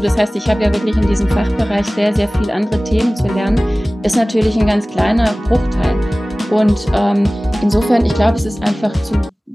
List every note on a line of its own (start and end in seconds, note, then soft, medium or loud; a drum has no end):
0.00 0.46 F#3 loud
0.00 0.46 B3 medium
0.00 3.53 B3 medium
0.00 0.46 D#4 medium
0.00 8.06 D#4 medium
0.00 0.47 A#4 loud
0.00 3.54 A#4 medium
0.07 0.16 B1 medium
0.07 0.21 B3 medium
0.07 0.21 D#4 medium
0.07 0.21 F#4 medium
0.07 0.21 A#4 medium
0.07 kick loud
0.07 closed hi-hat medium
0.17 closed hi-hat medium
0.17 tambourine medium
0.36 closed hi-hat medium
0.46 0.53 C#2 soft
0.46 0.91 F#3 medium
0.46 0.91 B3 medium
0.46 0.91 D#4 medium
0.46 0.91 A#4 medium
0.46 kick loud
0.46 snare medium
0.46 closed hi-hat medium
0.46 tambourine medium
0.65 0.72 C#2 medium
0.65 closed hi-hat medium
0.74 snare loud
0.74 clap medium
0.74 closed hi-hat medium
0.74 tambourine medium
0.93 1.01 C#2 loud
0.93 closed hi-hat medium
1.02 1.17 A1 loud
1.02 1.25 F#3 medium
1.02 1.26 B3 medium
1.02 1.26 D#4 medium
1.02 1.26 A#4 medium
1.02 kick loud
1.02 closed hi-hat medium
1.21 1.29 A#1 loud
1.21 closed hi-hat medium
1.30 1.53 B1 loud
1.30 2.13 F#3 loud
1.30 1.57 B3 medium
1.30 2.14 B3 medium
1.30 1.57 D#4 medium
1.30 2.14 D#4 medium
1.30 1.58 F#4 medium
1.30 1.58 A#4 loud
1.30 2.14 A#4 loud
1.30 kick loud
1.30 closed hi-hat medium
1.30 tambourine medium
1.50 closed hi-hat soft
1.59 kick loud
1.59 closed hi-hat medium
1.59 tambourine medium
1.78 1.82 B1 medium
1.78 closed hi-hat medium
1.87 snare loud
1.87 clap medium
1.87 closed hi-hat medium
1.87 tambourine loud
2.06 closed hi-hat medium
2.16 2.23 B1 medium
2.16 kick loud
2.16 open hi-hat medium
2.16 tambourine medium
2.34 2.42 B1 medium
2.34 2.48 B3 medium
2.34 2.48 D#4 medium
2.34 2.48 F#4 medium
2.34 2.48 A#4 medium
2.34 kick loud
2.34 closed hi-hat medium
2.44 closed hi-hat medium
2.44 tambourine medium
2.63 closed hi-hat medium
2.72 2.80 C#2 medium
2.72 3.17 F#3 medium
2.72 3.17 B3 medium
2.72 3.17 D#4 medium
2.72 3.18 A#4 medium
2.72 2.99 D#5 medium
2.72 kick loud
2.72 snare medium
2.72 closed hi-hat medium
2.72 tambourine medium
2.91 2.99 C#2 loud
2.91 closed hi-hat medium
3.00 3.27 F#5 medium
3.00 snare loud
3.00 clap medium
3.00 closed hi-hat medium
3.00 tambourine medium
3.19 3.27 B2 loud
3.19 kick loud
3.19 closed hi-hat medium
3.28 3.52 F#3 medium
3.28 3.49 B3 medium
3.28 3.52 B3 medium
3.28 3.49 D#4 medium
3.28 3.52 D#4 medium
3.28 3.49 F#4 medium
3.28 3.49 A#4 medium
3.28 3.52 A#4 medium
3.28 3.55 B5 medium
3.28 open hi-hat medium
3.47 3.55 G1 medium
3.47 closed hi-hat medium
3.57 3.79 G#1 loud
3.57 4.40 F#3 medium
3.57 8.06 G#3 medium
3.57 3.84 B3 medium
3.57 4.40 B3 medium
3.57 8.06 B3 medium
3.57 3.84 D#4 medium
3.57 4.40 D#4 medium
3.57 3.84 F#4 medium
3.57 8.06 F#4 medium
3.57 3.84 G#4 loud
3.57 4.40 G#4 loud
3.57 kick loud
3.57 closed hi-hat medium
3.57 tambourine medium
3.76 closed hi-hat soft
3.85 kick loud
3.85 closed hi-hat medium
3.85 tambourine medium
4.04 4.08 G#1 medium
4.04 closed hi-hat medium
4.13 snare loud
4.13 clap loud
4.13 closed hi-hat medium
4.13 tambourine loud
4.32 closed hi-hat medium
4.42 4.50 G#1 soft
4.42 kick loud
4.42 snare medium
4.42 clap medium
4.42 open hi-hat medium
4.42 tambourine medium
4.60 4.69 G#1 medium
4.60 4.74 B3 medium
4.60 4.74 D#4 medium
4.60 4.74 F#4 medium
4.60 4.74 G#4 medium
4.60 kick loud
4.60 closed hi-hat medium
4.70 closed hi-hat medium
4.70 tambourine medium
4.89 closed hi-hat medium
4.98 5.06 B1 soft
4.98 5.44 F#3 medium
4.98 5.44 B3 medium
4.98 5.44 D#4 medium
4.98 5.44 G#4 medium
4.98 kick medium
4.98 snare medium
4.98 closed hi-hat medium
4.98 tambourine medium
5.17 5.25 B1 medium
5.17 closed hi-hat soft
5.27 snare loud
5.27 clap medium
5.27 closed hi-hat medium
5.27 tambourine medium
5.45 5.53 B1 medium
5.45 closed hi-hat medium
5.55 5.70 F#1 loud
5.55 5.78 F#3 medium
5.55 5.78 B3 medium
5.55 5.78 D#4 medium
5.55 5.78 B4 loud
5.55 kick loud
5.55 closed hi-hat medium
5.73 5.81 G1 loud
5.73 closed hi-hat medium
5.83 6.06 G#1 loud
5.83 6.67 F#3 medium
5.83 6.10 B3 medium
5.83 6.67 B3 medium
5.83 6.10 D#4 medium
5.83 6.67 D#4 medium
5.83 6.11 F#4 medium
5.83 6.11 G#4 loud
5.83 6.67 A#4 loud
5.83 kick loud
5.83 closed hi-hat medium
5.83 tambourine medium
6.02 closed hi-hat soft
6.12 kick loud
6.12 closed hi-hat medium
6.12 tambourine medium
6.30 6.34 G#1 medium
6.30 closed hi-hat medium
6.40 snare loud
6.40 clap loud
6.40 closed hi-hat medium
6.40 tambourine loud
6.58 closed hi-hat medium
6.68 6.76 G#1 soft
6.68 kick loud
6.68 open hi-hat medium
6.68 tambourine medium
6.87 6.95 G#1 medium
6.87 7.01 B3 medium
6.87 7.01 D#4 medium
6.87 7.01 F#4 medium
6.87 7.01 G#4 medium
6.87 kick loud
6.87 closed hi-hat medium
6.97 closed hi-hat medium
6.97 tambourine medium
7.16 closed hi-hat medium
7.25 7.33 B1 medium
7.25 7.70 F#3 medium
7.25 7.70 B3 medium
7.25 7.70 D#4 medium
7.25 7.71 G#4 medium
7.25 7.43 D#5 medium
7.25 kick loud
7.25 snare medium
7.25 closed hi-hat medium
7.25 tambourine medium
7.44 7.52 B1 medium
7.44 7.53 F#5 medium
7.44 closed hi-hat medium
7.54 7.62 G#1 soft
7.54 7.71 G#5 medium
7.54 snare loud
7.54 clap medium
7.54 closed hi-hat medium
7.54 tambourine loud
7.72 7.80 G#1 loud
7.72 8.08 B5 medium
7.72 kick medium
7.72 closed hi-hat medium
7.81 8.05 F#3 medium
7.81 8.02 B3 medium
7.81 8.05 B3 medium
7.81 8.02 D#4 medium
7.81 8.05 D#4 medium
7.81 8.02 F#4 medium
7.81 8.02 G#4 loud
7.81 8.05 G#4 medium
7.81 closed hi-hat medium
8.00 8.08 D2 medium
8.00 closed hi-hat medium
8.10 8.32 D#2 loud
8.10 9.29 D#3 medium
8.10 8.19 E3 medium
8.10 9.29 A#3 medium
8.10 8.37 C#4 medium
8.10 9.29 C#4 medium
8.10 8.93 C#4 medium
8.10 8.37 D#4 medium
8.10 8.93 D#4 medium
8.10 8.37 G4 medium
8.10 9.29 G4 medium
8.10 8.37 A#4 loud
8.10 8.94 A#4 loud
8.10 kick loud
8.10 closed hi-hat medium
8.10 tambourine medium
8.17 8.96 G3 medium
8.29 closed hi-hat soft
8.38 kick loud
8.38 closed hi-hat medium
8.38 tambourine medium
8.57 8.61 C#2 medium
8.57 closed hi-hat medium
8.66 snare loud
8.66 clap loud
8.66 closed hi-hat medium
8.66 tambourine loud
8.85 closed hi-hat medium
8.95 9.03 C#2 medium
8.95 kick loud
8.95 snare medium
8.95 clap medium
8.95 open hi-hat medium
8.95 tambourine medium
9.13 9.22 C#2 medium
9.13 9.27 C#4 medium
9.13 9.27 D#4 medium
9.13 9.27 G4 medium
9.13 9.27 A#4 medium
9.13 kick loud
9.13 closed hi-hat medium
9.23 closed hi-hat medium
9.23 tambourine medium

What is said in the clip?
Das heißt, ich habe ja wirklich in diesem Fachbereich sehr, sehr viel andere Themen zu lernen. Ist natürlich ein ganz kleiner Bruchteil. Und ähm, insofern, ich glaube, es ist einfach zu